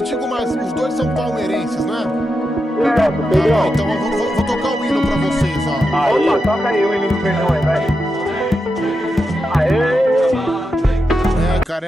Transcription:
Already playing: B3 E4 G#4 D#5 F#5
0.13 B4
0.24 A#3 B3 D#4 C#5
0.38 A#4
0.50 D#4
0.76 D#4
1.02 D#3
1.16 D#5
1.42 D#4
1.53 D#5
1.79 D#4
2.05 D#4
2.19 D#4
2.45 D#4
2.57 D#4 B5
2.83 C#4 D#4
2.97 C#4, high conga
3.09 D#3
3.23 D#5
3.34 D#4 G#5, low conga
3.49 D#4, low conga
3.60 D#5
3.74 high conga, low conga
3.86 D#4
4.12 G#4
4.26 B4
4.38 high conga
4.52 A#4
4.64 D#4
4.90 C#4 D#4
5.03 high conga
5.15 D#3
5.30 D#5
5.41 low conga
5.55 D#4, low conga
5.67 G4 A4 D5 E5 F#5
5.81 high conga, low conga
5.93 E4
6.19 G4
6.33 B4
6.44 high conga
6.59 A4
6.71 E4
6.96 E4
7.10 high conga
7.22 E3
7.37 E5
7.49 low conga
7.62 E4, low conga
7.74 E5
7.88 high conga, low conga
8.00 E4
8.26 G4
8.40 B4
8.52 high conga
8.66 A4
8.77 E4
9.03 E4
9.17 high conga
9.29 E3
9.44 E5
9.55 low conga
9.69 E4, low conga
9.81 E5
10.07 A4
10.33 B3
10.47 E4
10.73 E4
10.84 E1 E3 E4 G#4 D#5 F#5
11.10 B3 D#4 E4 F#4 G#4
11.24 E1 B3 D#4 E4 F#4 G#4, high conga
11.36 E3
11.50 E5

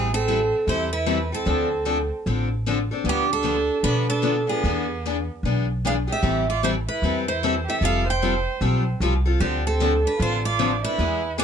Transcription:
Already playing: A1 C4 G#4
0.12 C4 A4
0.28 E3 G3 C4 E4 A4
0.67 E2 E3 G3 C4 E4 A4 C5
0.92 E4 B4
1.06 E3 G3 C4 E4 A4
1.32 C4 E4 A4
1.45 D2 D3 F3 C4 D4 A4
1.85 D3 F3 C4 D4 A4
2.26 A1 D3 F3 C4 D4 A4
2.66 D3 F3 C4 D4 A4
2.91 C4 D4 A4
3.04 D2 D3 F3 B3 D4
3.09 G4
3.31 D4 A4
3.43 D3 F3 B3 D4
3.83 B2 D3 F3 B3 D4 B4
4.09 D4 A4
4.22 D3 F3 B3 D4
4.47 F3 B3 D4 G#4
4.64 E2 E3 B3 D4 G#4
5.06 E3 B3 D4 G#4
5.43 B1 E3 B3 D4 G#4
5.85 E3 B3 D4 G#4 F5
6.07 B3 D4 G4 G#4
6.12 E5
6.22 A1 E3 G3 C4 E4 A4
6.50 F4 D5
6.63 E3 G3 C4 E4 A4 C5
6.88 E4 B4
7.02 E2 E3 G3 C4 E4 A4
7.28 E4 C5
7.43 E3 G3 C4 E4 A4
7.66 C4 E4 G4 A4 E5
7.81 F1 F3 G3 C4 F4 A4 F5
8.07 C5 G5
8.22 F3 G3 C4 F4 A4
8.61 B1 F3 G3 C4 F4 A4
9.00 C2 F3 G3 C4 F4 A4
9.26 C4 F4 A4
9.40 D2 D3 F3 C4 D4 G4 A4
9.66 C4 A4
9.80 D3 F3 C4 D4 A4
10.05 D4 B4
10.19 A1 D3 F3 C4 D4 F4 A4 C5
10.45 F4 D5
10.59 D3 F3 C4 D4 A4
10.83 C4 D4 E4 A4 B4
10.98 E2 E3 G#3 B3 E4 G#4
11.38 E3 G#3 B3 E4 G#4 D5

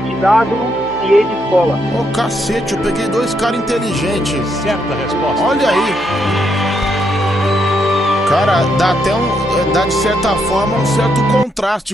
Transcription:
Already playing: C2 C3 G3 C4 E4 G4 C5
0.05 E5
0.45 E4 A4 C5 A5
0.87 D5
1.25 E5
1.45 C#3
1.49 A3
1.53 E4
1.58 C#2 G4 A4
1.63 C#3 E3 A3 E5 G5
2.02 C#5
2.42 B4
2.77 E4 A4 E5
3.17 G4
3.55 A4
3.73 D3
3.77 A3
3.82 F4
3.86 A4
3.91 D2 D3 F3 D4 F4 B4 D5
4.31 A4
4.70 G4
5.10 F4 A4 A5
5.50 A4
5.88 C5
6.07 G2
6.11 B3
6.16 D4
6.21 D3 G3 B3 G4 B4 G5
6.25 G2 G4
6.62 D5
7.01 B4
7.40 D4 G4 D5 D6
7.79 A4
8.17 B4
8.38 C3
8.43 C4
8.47 E4 G4
8.54 C2 E3 C4 C5 C6
8.92 D5
9.29 C5
9.64 E4 G4 A4
10.60 C#3
10.64 A3
10.68 E4
10.72 C#2 A3 G4 B5
10.78 C#2 B4

